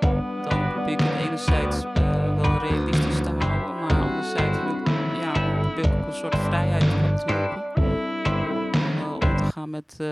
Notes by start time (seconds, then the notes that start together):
0.03 G1 G3 B3 D4 B4 F#5, kick, closed hi-hat
0.51 G1 D4 F#4 G4 B4, closed hi-hat
0.75 G3 B3 D4 D5 F#5
1.00 snare, closed hi-hat
1.48 D2 D4 F#4 G4 B4, kick, closed hi-hat
1.96 G1, kick, closed hi-hat
2.44 D4 F#4 G4 B4, kick, closed hi-hat
2.70 D2
2.93 snare, closed hi-hat
3.41 G1 D4 E4 G4 C5, closed hi-hat
3.89 G1 G3 C4 D4 E4 F#4 A4, kick, closed hi-hat
4.38 G1 D4 E4 G4 C5, closed hi-hat
4.62 G3 C4 D4 E4 B5
4.80 F#4
4.87 E4, snare, closed hi-hat
5.34 G1 D4 E4 G4 A4, closed hi-hat
5.83 G1 D4, kick, closed hi-hat
6.31 G1 D4 E4 G4 C5, closed hi-hat
6.79 D4, snare, closed hi-hat
7.28 G2 D4 E4 G4 C5, closed hi-hat
7.75 G1 G3 C4 D4 E4 A4, kick, closed hi-hat
8.25 G1 D4 E4 G4 C5, closed hi-hat
8.49 G3 C4 D4 E4 B5
8.74 snare, closed hi-hat
9.21 G1 D4 E4 G4 C5, kick, closed hi-hat